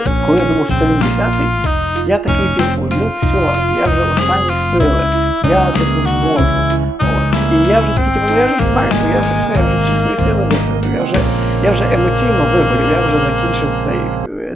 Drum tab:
CC |-----|-----|-----|-----|
HH |xxxxx|xxxxx|xxxxx|xxxxx|
SD |---o-|---oo|---o-|---o-|
BD |o-o--|o-o--|o-o--|o-o--|

CC |-----|-----|-----|x----|
HH |xxxxx|xxxxx|xxxxx|-----|
SD |---o-|--ooo|---o-|o----|
BD |o-o--|o-o--|o-o--|o----|

CC |-----|
HH |-----|
SD |-----|
BD |-----|